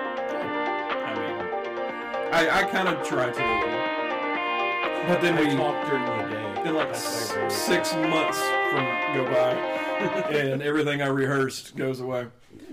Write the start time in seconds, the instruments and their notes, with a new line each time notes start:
Already playing: cello C4, ambient pad F4 A#4 D5 G5
0.05 sub bass D2, felt piano A#3, synth arpeggio sound F4, closed hi-hat
0.17 sub bass G1, cello A#3, felt piano C4, closed hi-hat
0.29 felt piano D4, synth arpeggio sound D5, closed hi-hat
0.42 cello D4, felt piano D4, kick, closed hi-hat
0.54 felt piano A#3, synth arpeggio sound A#4, closed hi-hat
0.66 sub bass G1, synth arpeggio sound F4, felt piano G4, closed hi-hat
0.79 felt piano F4, closed hi-hat
0.91 felt piano C4, cello C4, synth arpeggio sound D5, kick, clap, closed hi-hat
1.03 felt piano D4, closed hi-hat
1.15 sub bass G1, felt piano D4, synth arpeggio sound A#4, closed hi-hat
1.28 synth arpeggio sound F4, felt piano F4, closed hi-hat
1.40 cello A#3, felt piano A4, kick, closed hi-hat
1.52 felt piano G4, synth arpeggio sound D5, closed hi-hat
1.64 sub bass G1, felt piano F4, closed hi-hat
1.77 felt piano C4, synth arpeggio sound A#4, closed hi-hat
1.89 felt piano D4, synth arpeggio sound F4, kick, closed hi-hat
2.01 sub bass D2, felt piano A#3, closed hi-hat
2.13 sub bass G1, felt piano C4, synth arpeggio sound D5, closed hi-hat
2.26 felt piano D4, closed hi-hat
2.38 felt piano D4, synth arpeggio sound A#4, kick, closed hi-hat
2.50 felt piano A#3, synth arpeggio sound F4, closed hi-hat
2.62 sub bass G1, felt piano G4, closed hi-hat
2.75 felt piano F4, synth arpeggio sound D5, closed hi-hat
2.87 felt piano C4, kick, clap, closed hi-hat
2.99 felt piano D4, synth arpeggio sound A#4, closed hi-hat
3.12 sub bass G1, felt piano D4, synth arpeggio sound F4, closed hi-hat
3.24 felt piano F4, closed hi-hat
3.36 cello F4, felt piano A4, synth arpeggio sound D5, kick, closed hi-hat
3.49 felt piano G4, closed hi-hat
3.61 sub bass G1, cello D#4, felt piano F4, synth arpeggio sound A#4, closed hi-hat
3.73 felt piano C4, synth arpeggio sound F4, closed hi-hat
3.86 felt piano D4, kick, closed hi-hat
3.98 sub bass D2, felt piano A#3, synth arpeggio sound D5, closed hi-hat
4.10 sub bass G1, felt piano C4, cello D4, closed hi-hat
4.22 felt piano D4, synth arpeggio sound A#4, closed hi-hat
4.34 felt piano D4, synth arpeggio sound F4, cello F4, kick, closed hi-hat
4.46 felt piano A#3, closed hi-hat
4.58 sub bass G1, felt piano G4, synth arpeggio sound D5, closed hi-hat
4.71 felt piano F4, closed hi-hat
4.83 felt piano C4, cello D#4, synth arpeggio sound A#4, kick, clap, closed hi-hat
4.96 felt piano D4, synth arpeggio sound F4, closed hi-hat
5.08 sub bass G1, felt piano D4, closed hi-hat
5.20 felt piano F4, synth arpeggio sound D5, closed hi-hat
5.32 cello D4, felt piano A4, kick, closed hi-hat
5.45 felt piano G4, synth arpeggio sound A#4, closed hi-hat
5.57 sub bass G1, felt piano F4, synth arpeggio sound F4, closed hi-hat
5.70 felt piano C4, closed hi-hat
5.82 felt piano D4, synth arpeggio sound D5, kick, closed hi-hat
5.94 sub bass D2, felt piano A#3, closed hi-hat
6.07 sub bass G1, felt piano C4, synth arpeggio sound A#4, closed hi-hat
6.19 felt piano D4, synth arpeggio sound F4, closed hi-hat
6.31 felt piano D4, kick, closed hi-hat
6.44 felt piano A#3, synth arpeggio sound D5, closed hi-hat
6.56 sub bass G1, felt piano G4, closed hi-hat
6.68 felt piano F4, synth arpeggio sound A#4, closed hi-hat
6.80 felt piano C4, synth arpeggio sound F4, kick, clap, closed hi-hat
6.93 felt piano D4, closed hi-hat
7.05 sub bass G2, felt piano D4, synth arpeggio sound D5, closed hi-hat
7.18 felt piano F4, closed hi-hat
7.29 cello C4, felt piano A4, synth arpeggio sound C5, ambient pad C5 D#5 A5, kick, closed hi-hat
7.42 synth arpeggio sound F4, felt piano G4, closed hi-hat
7.54 sub bass F1, cello D#4, felt piano F4, closed hi-hat
7.66 felt piano C4, synth arpeggio sound D#5, closed hi-hat
7.79 felt piano D4, kick, closed hi-hat
7.91 sub bass C2, felt piano C4, synth arpeggio sound C5, closed hi-hat
8.03 sub bass F1, felt piano D4, synth arpeggio sound F4, cello F4, closed hi-hat
8.16 felt piano D#4, closed hi-hat
8.28 felt piano D#4, cello G4, synth arpeggio sound D#5, kick, closed hi-hat
8.41 felt piano C4, closed hi-hat
8.52 sub bass F1, felt piano G4, synth arpeggio sound C5, closed hi-hat
8.64 synth arpeggio sound F4, felt piano F4, closed hi-hat
8.77 felt piano C4, cello F4, kick, clap, closed hi-hat
8.89 felt piano D4, synth arpeggio sound D#5, closed hi-hat
9.02 sub bass F1, felt piano D4, closed hi-hat
9.14 felt piano F4, synth arpeggio sound C5, closed hi-hat
9.26 cello D#4, synth arpeggio sound F4, felt piano A4, kick, closed hi-hat
9.39 felt piano G4, closed hi-hat
9.51 sub bass F1, felt piano F4, synth arpeggio sound D#5, closed hi-hat
9.63 felt piano C4, closed hi-hat
9.76 felt piano D4, synth arpeggio sound C5, kick, closed hi-hat
9.88 sub bass C2, felt piano C4, synth arpeggio sound F4, closed hi-hat
10.00 sub bass F1, felt piano D4, closed hi-hat
10.12 felt piano D#4, synth arpeggio sound D#5, closed hi-hat
10.24 felt piano D#4, kick, closed hi-hat